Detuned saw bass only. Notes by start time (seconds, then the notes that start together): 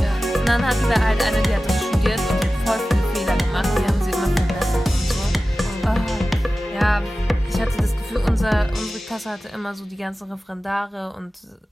0.35 F#1
0.59 G#1
0.96 F#1
1.32 F#1
1.69 C#2
1.93 F#1
2.30 F#1
2.55 F#1
2.91 C#2
3.28 F#1
3.64 F#1
3.88 F#1
4.25 F#1
4.50 G#1
4.86 F1
5.23 F1
5.59 D#1
5.83 F1
6.20 F1
6.45 F1
6.81 C2
7.18 F1
7.54 F1
7.79 F1
8.15 F1
8.40 F#1
8.52 F1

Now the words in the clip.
Ja. Und dann hatten wir halt eine, die hat das studiert und die hat voll viele Fehler gemacht. Oh wir haben sie immer verbessert und so. Oh. Ah, ja, ich hatte das Gefühl, unser, unsere Klasse hatte immer so die ganzen Referendare und,